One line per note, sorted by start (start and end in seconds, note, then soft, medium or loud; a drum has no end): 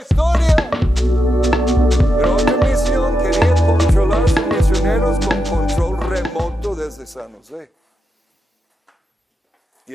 0.11 0.57 B1 loud
0.11 1.98 B3 medium
0.11 7.68 D4 medium
0.11 1.98 F#4 medium
0.11 1.98 A4 medium
0.11 7.68 D5 medium
0.11 3.85 D5 medium
0.11 kick loud
0.35 cross-stick medium
0.49 kick loud
0.49 shaker medium
0.58 cross-stick loud
0.72 cross-stick medium
0.82 1.75 B1 medium
0.82 kick loud
0.96 shaker medium
1.43 shaker medium
1.53 cross-stick loud
1.67 shaker soft
1.77 1.99 B1 medium
1.91 shaker medium
2.00 3.87 E4 medium
2.00 5.74 B4 medium
2.00 3.87 G#5 medium
2.00 kick loud
2.24 cross-stick medium
2.38 shaker medium
2.47 cross-stick loud
2.62 kick loud
2.62 cross-stick medium
2.71 3.41 E1 medium
2.85 shaker medium
3.33 shaker medium
3.42 3.88 E2 medium
3.42 cross-stick loud
3.56 shaker soft
3.80 cross-stick medium
3.80 shaker medium
3.89 4.35 G1 loud
3.89 5.76 G3 medium
3.89 5.76 D4 medium
3.89 7.63 G5 medium
3.89 kick loud
4.13 cross-stick soft
4.27 kick loud
4.27 shaker medium
4.37 cross-stick loud
4.51 cross-stick medium
4.60 5.53 G1 medium
4.60 kick loud
4.74 shaker medium
5.21 shaker medium
5.31 cross-stick loud
5.45 shaker soft
5.54 5.76 G1 medium
5.69 shaker medium
5.78 6.24 A1 medium
5.78 7.65 A3 medium
5.78 7.65 E4 medium
5.78 7.65 C5 medium
5.78 kick loud
6.01 cross-stick medium
6.16 shaker medium
6.25 cross-stick loud
6.39 kick loud
6.39 cross-stick medium
6.39 shaker soft
6.49 7.45 A1 loud
6.63 shaker medium
7.10 shaker medium
7.20 cross-stick loud
7.34 shaker soft
7.43 7.59 E1 medium
7.57 7.66 C2 medium
7.57 cross-stick soft
7.57 shaker medium